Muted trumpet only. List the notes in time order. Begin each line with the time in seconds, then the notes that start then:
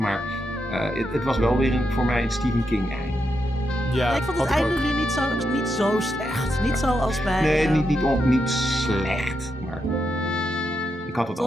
Already playing: D5
0.57 C5
1.06 A4
1.14 A#4
1.40 G#4
3.69 C5
3.96 A#4
4.53 D5
5.40 A4
6.25 A#4
6.50 C5
7.10 D5
7.95 C5
8.20 A#4
9.89 A4